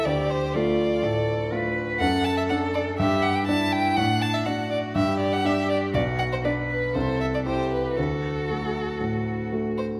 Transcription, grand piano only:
X:1
M:4/4
L:1/8
Q:1/4=122
K:Ddor
V:1 name="Grand piano"
D,,2 [A,FA]2 A,,2 [A,FA]2 | [K:Dmix] F,,2 [DA]2 G,,2 [Dd]2 | A,,2 [Dd]2 G,,2 [Dd]2 | B,,,2 [Dd]2 C,,2 [EA]2 |
D,,2 [A,FA]2 A,,2 [A,FA]2 |]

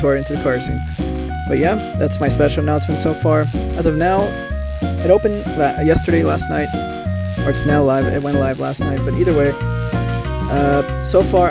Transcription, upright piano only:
X:1
M:4/4
L:1/8
Q:1/4=188
K:Bbm
V:1 name="Upright piano"
z2 [CEG] z3 [CEG] z | z2 [B,EG] z3 [B,EG] z | z2 [B,DG] z3 [B,DG] z | z2 [B,DF] z3 [B,DF] z |
z2 [CEG] z3 [CEG] z | z2 [B,EG] z3 [B,EG] z | [B,DG] z [B,DG] z [B,DG] z2 [B,DG] | z2 [B,DF] z3 [B,DF] z |
z2 [CEG] z3 [CEG] z |]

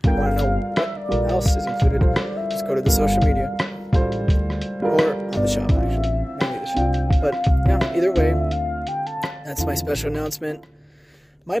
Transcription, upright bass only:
X:1
M:4/4
L:1/16
Q:"Swing 16ths" 1/4=85
K:Gdor
V:1 name="Upright bass" clef=bass
G,,,3 z3 B,,,2 z2 B,,,2 z4 | G,,,3 z3 A,,,2 D,,2 z4 G,,,2 | A,,,3 z3 C,,2 z2 C,,2 z2 D,,2- | D,,2 z4 E,,2 A,,,2 z4 C,,2 |]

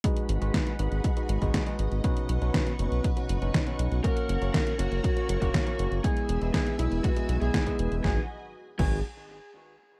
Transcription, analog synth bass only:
X:1
M:4/4
L:1/16
Q:1/4=120
K:G#m
V:1 name="Analog synth bass" clef=bass
z2 G,,, G,,, z2 G,,, G,,, z2 G,,, G,,, z2 G,,, G,,, | z2 B,,, B,,, z2 F,,, B,,, z2 F,,, F,,, z2 B,,, B,,, | z2 F,,, F,,, z2 F,,, F,,, z2 F,,, F,,, z2 F,,, F,,, | z2 E,,, E,,, z2 B,,, E,,, z2 B,,, B,,, z2 E,,, E,,, |
G,,, z4 z G,,,2 z8 |]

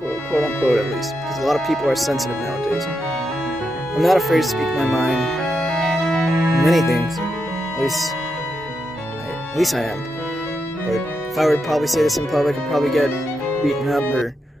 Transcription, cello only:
X:1
M:12/8
L:1/16
Q:3/8=67
K:C#m
V:1 name="Cello" clef=bass
C,12 C,2 B,,2 C,2 E, D, C, B,, C, B,, | A,, C, E, D, C, B,, A,, G,, A,, B,, C, D, E,12 | G,2 F,2 E,2 D,2 C,2 B,,2 A,,2 C,2 B,,2 C,2 D,2 E,2 | F,2 D,2 C,2 B,,2 A,,2 C,2 ^B,,6 D,2 C,2 B,,2 |]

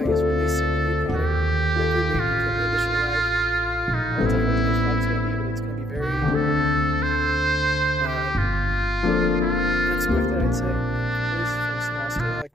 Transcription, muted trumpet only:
X:1
M:4/4
L:1/16
Q:"Swing" 1/4=58
K:Dphr
V:1 name="Muted trumpet"
A4 G4 F6 E2 | =E4- E z G2 A2 c4 G2 | F4 F3 z D6 F2 |]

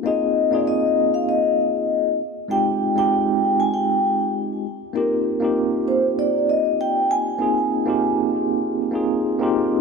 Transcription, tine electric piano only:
X:1
M:4/4
L:1/16
Q:"Swing 16ths" 1/4=98
K:Eb
V:1 name="Tine electric piano"
[B,CEFA]3 [B,CEFA] z12 | [A,CEFG]3 [A,CEFG] z12 | [B,CEFG]3 [B,CEFG] z12 | [B,CEFA]3 [B,CEFG] z6 [B,CEFA]3 [B,CEFG]3 |]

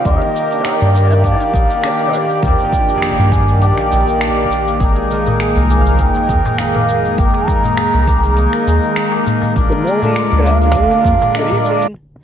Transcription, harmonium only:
X:1
M:4/4
L:1/16
Q:"Swing 16ths" 1/4=101
K:Ablyd
V:1 name="Harmonium"
[E,B,GB]6- [E,B,GB] [E,B,Gd]8- [E,B,Gd] | [E,B,Gd]6- [E,B,Gd] [E,B,Gd]8- [E,B,Gd] | [A,B,EB]6- [A,B,EB] [A,B,EB]8- [A,B,EB] | [A,B,EB]6- [A,B,EB] [A,B,EB]8- [A,B,EB] |
[A,DFB]6- [A,DFB] [A,DFB]8- [A,DFB] |]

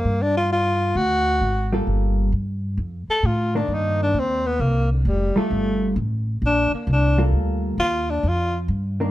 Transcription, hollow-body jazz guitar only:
X:1
M:4/4
L:1/8
Q:"Swing" 1/4=132
K:Gm
V:1 name="Hollow-body jazz guitar"
z6 z [G,B,FA]- | [G,B,FA]2 z4 z [E,B,D]- | [E,B,D]2 z4 z [G,FA]- | [G,FA]2 z4 z [G,B,FA]- |
[G,B,FA]2 z4 z [E,B,D] |]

